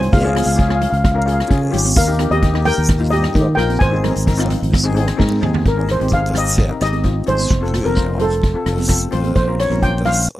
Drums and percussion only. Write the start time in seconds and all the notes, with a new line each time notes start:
0.01 closed hi-hat, high conga
0.13 kick, closed hi-hat
0.35 cross-stick, closed hi-hat, high conga
0.48 closed hi-hat
0.59 kick, closed hi-hat
0.70 cross-stick, high conga
0.81 closed hi-hat, low conga
0.93 closed hi-hat
1.05 kick, cross-stick, closed hi-hat
1.28 closed hi-hat
1.40 cross-stick, closed hi-hat
1.51 kick, closed hi-hat
1.73 closed hi-hat, low conga
1.85 closed hi-hat, high conga
1.96 kick, closed hi-hat
2.19 cross-stick, closed hi-hat, high conga
2.32 closed hi-hat
2.43 kick, closed hi-hat
2.54 cross-stick, high conga
2.65 closed hi-hat, low conga
2.78 closed hi-hat
2.89 kick, cross-stick, closed hi-hat
3.12 closed hi-hat
3.24 cross-stick, closed hi-hat
3.35 kick, closed hi-hat
3.58 cross-stick, closed hi-hat, low conga
3.70 closed hi-hat, high conga
3.81 kick, closed hi-hat
4.04 cross-stick, closed hi-hat, high conga, low conga
4.16 closed hi-hat
4.27 kick, closed hi-hat
4.39 cross-stick, high conga
4.50 closed hi-hat, low conga
4.63 closed hi-hat
4.73 kick, cross-stick, closed hi-hat, high conga
4.96 closed hi-hat
5.08 cross-stick, closed hi-hat
5.19 kick, snare, low conga
5.30 high conga
5.42 mid tom, low conga
5.53 floor tom, high conga
5.65 kick, closed hi-hat
5.89 cross-stick, closed hi-hat
6.00 closed hi-hat, high conga
6.12 kick, closed hi-hat
6.34 cross-stick, closed hi-hat, low conga
6.46 closed hi-hat
6.57 kick, closed hi-hat
6.81 cross-stick, closed hi-hat
6.93 closed hi-hat, high conga
7.04 kick, closed hi-hat
7.27 closed hi-hat, low conga
7.39 closed hi-hat, high conga
7.50 kick, closed hi-hat
7.74 cross-stick, closed hi-hat
7.86 closed hi-hat, high conga
7.97 kick, closed hi-hat
8.19 closed hi-hat, low conga
8.32 closed hi-hat
8.43 kick, closed hi-hat
8.66 cross-stick, closed hi-hat
8.78 closed hi-hat, high conga
8.89 kick, cross-stick, closed hi-hat
9.12 closed hi-hat, low conga
9.24 closed hi-hat, high conga
9.35 kick, closed hi-hat
9.60 cross-stick, closed hi-hat
9.70 closed hi-hat, high conga
9.82 kick, closed hi-hat
10.05 cross-stick, closed hi-hat, low conga
10.18 closed hi-hat